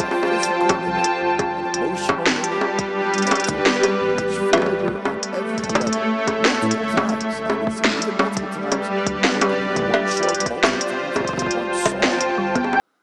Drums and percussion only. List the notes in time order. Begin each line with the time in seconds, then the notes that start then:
0.00 kick, closed hi-hat, high bongo
0.11 high bongo
0.23 high bongo
0.43 closed hi-hat
0.69 kick, closed hi-hat, high bongo
1.04 closed hi-hat
1.39 kick, closed hi-hat, high bongo
1.74 closed hi-hat
2.09 kick, high bongo
2.26 snare
2.44 closed hi-hat
2.61 high bongo
2.79 kick, closed hi-hat
3.14 closed hi-hat
3.18 closed hi-hat
3.22 closed hi-hat
3.27 closed hi-hat
3.31 closed hi-hat, high bongo
3.35 closed hi-hat
3.40 closed hi-hat
3.44 closed hi-hat
3.48 kick, closed hi-hat
3.66 snare
3.83 closed hi-hat, high bongo
4.18 kick, closed hi-hat
4.53 closed hi-hat, cowbell, high bongo
4.58 high bongo
4.62 high bongo
4.66 high bongo
4.88 kick
5.05 high bongo
5.23 closed hi-hat
5.58 kick, closed hi-hat
5.64 kick, closed hi-hat
5.69 kick, closed hi-hat
5.75 kick, closed hi-hat, high bongo
5.81 kick, closed hi-hat
5.87 kick, closed hi-hat
5.93 closed hi-hat
6.27 kick, closed hi-hat, high bongo
6.45 snare
6.71 closed hi-hat
6.97 kick, closed hi-hat, high bongo
7.09 closed hi-hat
7.21 closed hi-hat
7.50 high bongo
7.67 kick
7.84 snare
8.02 closed hi-hat
8.19 high bongo
8.37 kick, closed hi-hat
8.72 closed hi-hat, high bongo
9.07 kick, closed hi-hat
9.24 snare
9.41 closed hi-hat, high bongo
9.76 kick, closed hi-hat
9.79 kick
9.82 kick
9.85 kick
9.88 kick
9.91 kick, cowbell, high bongo
10.11 closed hi-hat
10.17 closed hi-hat
10.23 closed hi-hat
10.29 closed hi-hat
10.35 closed hi-hat
10.40 closed hi-hat
10.46 kick, closed hi-hat
10.64 snare, cowbell, high bongo
10.81 closed hi-hat
11.16 kick, closed hi-hat, high bongo
11.20 kick
11.25 kick, closed hi-hat
11.29 kick
11.33 kick
11.38 kick, closed hi-hat
11.42 kick
11.46 kick
11.51 closed hi-hat
11.86 kick, closed hi-hat, high bongo
12.03 snare
12.21 closed hi-hat
12.55 kick, closed hi-hat, high bongo
12.64 high bongo
12.73 high bongo